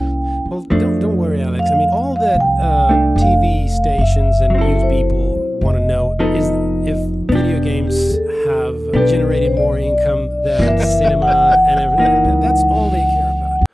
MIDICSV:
0, 0, Header, 1, 5, 480
1, 0, Start_track
1, 0, Tempo, 816327
1, 413, Time_signature, 4, 2, 24, 8
1, 2814, Tempo, 831025
1, 6174, Tempo, 819672
1, 7962, End_track
2, 0, Start_track
2, 0, Title_t, "Vibraphone"
2, 0, Program_c, 0, 11
2, 0, Note_on_c, 0, 79, 84
2, 257, Note_off_c, 0, 79, 0
2, 936, Note_on_c, 0, 77, 87
2, 1251, Note_off_c, 0, 77, 0
2, 1269, Note_on_c, 0, 77, 84
2, 1399, Note_off_c, 0, 77, 0
2, 1414, Note_on_c, 0, 79, 99
2, 1885, Note_off_c, 0, 79, 0
2, 1890, Note_on_c, 0, 77, 84
2, 2359, Note_on_c, 0, 76, 80
2, 2365, Note_off_c, 0, 77, 0
2, 2839, Note_on_c, 0, 72, 68
2, 2841, Note_off_c, 0, 76, 0
2, 3317, Note_off_c, 0, 72, 0
2, 3317, Note_on_c, 0, 75, 65
2, 4090, Note_off_c, 0, 75, 0
2, 4597, Note_on_c, 0, 67, 62
2, 4713, Note_on_c, 0, 68, 45
2, 4719, Note_off_c, 0, 67, 0
2, 4736, Note_off_c, 0, 68, 0
2, 4751, Note_on_c, 0, 69, 64
2, 5237, Note_off_c, 0, 69, 0
2, 5238, Note_on_c, 0, 71, 72
2, 5507, Note_off_c, 0, 71, 0
2, 5510, Note_on_c, 0, 72, 64
2, 5553, Note_off_c, 0, 72, 0
2, 5577, Note_on_c, 0, 74, 84
2, 6208, Note_off_c, 0, 74, 0
2, 6214, Note_on_c, 0, 76, 86
2, 6533, Note_off_c, 0, 76, 0
2, 6536, Note_on_c, 0, 78, 87
2, 7935, Note_off_c, 0, 78, 0
2, 7962, End_track
3, 0, Start_track
3, 0, Title_t, "Hollow-body jazz guitar"
3, 0, Program_c, 1, 26
3, 0, Note_on_c, 1, 58, 44
3, 0, Note_on_c, 1, 61, 48
3, 0, Note_on_c, 1, 64, 48
3, 412, Note_off_c, 1, 58, 0
3, 413, Note_on_c, 1, 53, 48
3, 415, Note_off_c, 1, 61, 0
3, 418, Note_off_c, 1, 64, 0
3, 418, Note_on_c, 1, 57, 46
3, 422, Note_on_c, 1, 62, 50
3, 1693, Note_off_c, 1, 57, 0
3, 1701, Note_on_c, 1, 57, 40
3, 1702, Note_off_c, 1, 62, 0
3, 1709, Note_on_c, 1, 62, 41
3, 2331, Note_off_c, 1, 53, 0
3, 2332, Note_off_c, 1, 57, 0
3, 2337, Note_off_c, 1, 62, 0
3, 2647, Note_on_c, 1, 54, 34
3, 2673, Note_on_c, 1, 60, 35
3, 2694, Note_on_c, 1, 64, 38
3, 2712, Note_on_c, 1, 69, 42
3, 3283, Note_off_c, 1, 54, 0
3, 3296, Note_off_c, 1, 60, 0
3, 3307, Note_off_c, 1, 64, 0
3, 3315, Note_off_c, 1, 69, 0
3, 3627, Note_on_c, 1, 53, 37
3, 3631, Note_on_c, 1, 59, 43
3, 3632, Note_on_c, 1, 63, 45
3, 3632, Note_on_c, 1, 69, 43
3, 4253, Note_off_c, 1, 59, 0
3, 4256, Note_off_c, 1, 53, 0
3, 4258, Note_off_c, 1, 63, 0
3, 4259, Note_off_c, 1, 69, 0
3, 4260, Note_on_c, 1, 59, 45
3, 4278, Note_on_c, 1, 62, 49
3, 4296, Note_on_c, 1, 67, 52
3, 5204, Note_off_c, 1, 59, 0
3, 5211, Note_on_c, 1, 59, 35
3, 5214, Note_off_c, 1, 62, 0
3, 5221, Note_off_c, 1, 67, 0
3, 5221, Note_on_c, 1, 62, 37
3, 5228, Note_on_c, 1, 67, 37
3, 6167, Note_on_c, 1, 52, 42
3, 6171, Note_off_c, 1, 59, 0
3, 6176, Note_off_c, 1, 62, 0
3, 6180, Note_off_c, 1, 67, 0
3, 6181, Note_on_c, 1, 58, 39
3, 6973, Note_off_c, 1, 52, 0
3, 6980, Note_on_c, 1, 52, 33
3, 6982, Note_off_c, 1, 58, 0
3, 6989, Note_on_c, 1, 58, 38
3, 6999, Note_on_c, 1, 63, 44
3, 7962, Note_off_c, 1, 52, 0
3, 7962, Note_off_c, 1, 58, 0
3, 7962, Note_off_c, 1, 63, 0
3, 7962, End_track
4, 0, Start_track
4, 0, Title_t, "Upright bass"
4, 0, Program_c, 2, 32
4, 0, Note_on_c, 2, 36, 64
4, 240, Note_off_c, 2, 36, 0
4, 418, Note_on_c, 2, 41, 65
4, 1350, Note_off_c, 2, 41, 0
4, 1377, Note_on_c, 2, 36, 73
4, 1829, Note_off_c, 2, 36, 0
4, 1856, Note_on_c, 2, 29, 70
4, 2311, Note_off_c, 2, 29, 0
4, 2339, Note_on_c, 2, 30, 70
4, 3120, Note_off_c, 2, 30, 0
4, 3291, Note_on_c, 2, 29, 75
4, 4229, Note_off_c, 2, 29, 0
4, 4259, Note_on_c, 2, 28, 69
4, 4714, Note_off_c, 2, 28, 0
4, 4731, Note_on_c, 2, 39, 54
4, 5190, Note_off_c, 2, 39, 0
4, 5210, Note_on_c, 2, 35, 74
4, 6147, Note_off_c, 2, 35, 0
4, 6165, Note_on_c, 2, 30, 72
4, 7110, Note_off_c, 2, 30, 0
4, 7135, Note_on_c, 2, 37, 66
4, 7917, Note_off_c, 2, 37, 0
4, 7937, Note_on_c, 2, 40, 67
4, 7962, Note_off_c, 2, 40, 0
4, 7962, End_track
5, 0, Start_track
5, 0, Title_t, "Muted upright bass strokes"
5, 267, Note_on_c, 9, 29, 39
5, 326, Note_off_c, 9, 29, 0
5, 3145, Note_on_c, 9, 29, 33
5, 3202, Note_off_c, 9, 29, 0
5, 7962, End_track
0, 0, End_of_file